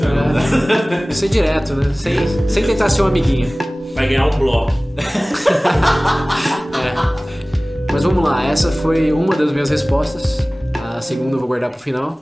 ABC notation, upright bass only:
X:1
M:4/4
L:1/16
Q:"Swing 16ths" 1/4=84
K:Em
V:1 name="Upright bass" clef=bass
E,,,3 z3 G,,,4- G,,, B,,, G,,,4 | E,,,3 z3 G,,,4 B,,,2 z4 | E,,,3 z3 G,,,4- G,,, B,,, G,,,4 | E,,,3 z3 G,,,4- G,,, B,,, z4 |]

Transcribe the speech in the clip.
vai É. Ser direto, né? Sem, sem tentar ser um amiguinho. Vai ganhar um bloco. É. Mas vamos lá, essa foi uma das minhas respostas. A segunda eu vou guardar pro final.